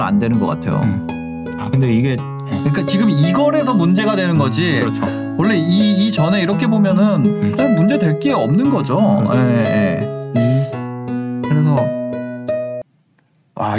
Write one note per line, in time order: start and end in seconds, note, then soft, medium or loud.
0.00 2.13 E2 soft
0.33 1.46 B3 soft
0.72 1.45 B4 soft
1.09 1.68 G#5 medium
1.46 2.17 B4 soft
1.83 2.17 G#5 soft
2.18 4.31 C#3 soft
2.52 3.61 C#4 soft
2.88 3.59 C#5 soft
3.23 3.83 E5 medium
3.60 4.33 C#5 soft
3.97 4.34 E5 soft
4.35 6.49 A2 soft
4.70 5.80 C#4 soft
5.07 5.79 C#5 soft
5.44 6.02 E5 medium
5.80 6.53 C#5 soft
6.17 6.53 E5 soft
6.52 8.59 E3 soft
6.90 7.94 G#3 soft
7.24 7.92 G#4 soft
7.59 8.15 E5 medium
7.94 8.64 G#4 soft
8.29 8.64 E5 soft
8.64 10.69 C#3 medium
8.98 10.02 G#3 soft
9.32 10.00 G#4 soft
9.65 10.21 E5 medium
10.01 10.73 G#4 soft
10.36 10.72 E5 soft
10.72 12.81 B2 medium
11.08 12.12 B3 soft
11.44 11.77 B4 soft
11.77 12.34 D#5 medium
12.13 12.82 B4 soft
12.48 12.82 D#5 soft